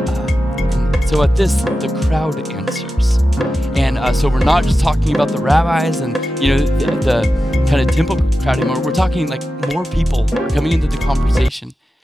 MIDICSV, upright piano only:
0, 0, Header, 1, 2, 480
1, 0, Start_track
1, 0, Tempo, 434783
1, 1360, Time_signature, 4, 2, 24, 8
1, 12677, End_track
2, 0, Start_track
2, 0, Title_t, "Upright piano"
2, 0, Program_c, 0, 0
2, 0, Note_on_c, 0, 49, 95
2, 0, Note_on_c, 0, 53, 86
2, 0, Note_on_c, 0, 56, 86
2, 0, Note_on_c, 0, 60, 101
2, 1786, Note_off_c, 0, 49, 0
2, 1802, Note_on_c, 0, 49, 85
2, 1813, Note_off_c, 0, 53, 0
2, 1827, Note_off_c, 0, 56, 0
2, 1831, Note_on_c, 0, 53, 79
2, 1841, Note_off_c, 0, 60, 0
2, 1862, Note_on_c, 0, 56, 78
2, 1889, Note_on_c, 0, 60, 92
2, 3704, Note_off_c, 0, 49, 0
2, 3721, Note_on_c, 0, 49, 93
2, 3734, Note_off_c, 0, 53, 0
2, 3750, Note_off_c, 0, 56, 0
2, 3750, Note_on_c, 0, 53, 88
2, 3763, Note_off_c, 0, 60, 0
2, 3779, Note_on_c, 0, 56, 85
2, 3809, Note_on_c, 0, 60, 98
2, 4821, Note_off_c, 0, 49, 0
2, 4835, Note_off_c, 0, 53, 0
2, 4846, Note_on_c, 0, 49, 91
2, 4850, Note_off_c, 0, 56, 0
2, 4859, Note_on_c, 0, 53, 81
2, 4865, Note_off_c, 0, 60, 0
2, 4876, Note_on_c, 0, 56, 84
2, 4890, Note_on_c, 0, 58, 97
2, 5178, Note_off_c, 0, 49, 0
2, 5184, Note_off_c, 0, 53, 0
2, 5193, Note_off_c, 0, 56, 0
2, 5200, Note_off_c, 0, 58, 0
2, 5638, Note_on_c, 0, 51, 82
2, 5664, Note_on_c, 0, 55, 77
2, 5697, Note_on_c, 0, 56, 79
2, 5726, Note_on_c, 0, 60, 92
2, 7535, Note_off_c, 0, 51, 0
2, 7552, Note_on_c, 0, 51, 93
2, 7562, Note_off_c, 0, 55, 0
2, 7579, Note_on_c, 0, 55, 83
2, 7587, Note_off_c, 0, 56, 0
2, 7601, Note_off_c, 0, 60, 0
2, 7610, Note_on_c, 0, 56, 83
2, 7639, Note_on_c, 0, 60, 105
2, 9005, Note_off_c, 0, 51, 0
2, 9019, Note_off_c, 0, 55, 0
2, 9034, Note_off_c, 0, 56, 0
2, 9049, Note_off_c, 0, 60, 0
2, 9466, Note_on_c, 0, 51, 86
2, 9496, Note_on_c, 0, 53, 76
2, 9526, Note_on_c, 0, 58, 77
2, 9555, Note_on_c, 0, 60, 97
2, 10922, Note_off_c, 0, 51, 0
2, 10937, Note_off_c, 0, 53, 0
2, 10952, Note_off_c, 0, 58, 0
2, 10967, Note_off_c, 0, 60, 0
2, 11394, Note_on_c, 0, 58, 92
2, 11421, Note_on_c, 0, 61, 89
2, 11451, Note_on_c, 0, 65, 85
2, 11478, Note_on_c, 0, 67, 101
2, 12497, Note_off_c, 0, 58, 0
2, 12511, Note_off_c, 0, 61, 0
2, 12525, Note_off_c, 0, 65, 0
2, 12532, Note_on_c, 0, 58, 96
2, 12539, Note_off_c, 0, 67, 0
2, 12547, Note_on_c, 0, 61, 83
2, 12565, Note_on_c, 0, 65, 83
2, 12577, Note_on_c, 0, 67, 97
2, 12677, Note_off_c, 0, 58, 0
2, 12677, Note_off_c, 0, 61, 0
2, 12677, Note_off_c, 0, 65, 0
2, 12677, Note_off_c, 0, 67, 0
2, 12677, End_track
0, 0, End_of_file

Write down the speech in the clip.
uh, and so at this, the crowd answers. And uh, so we're not just talking about the rabbis and, you know, the, the kind of temple crowd anymore. We're talking like more people are coming into the conversation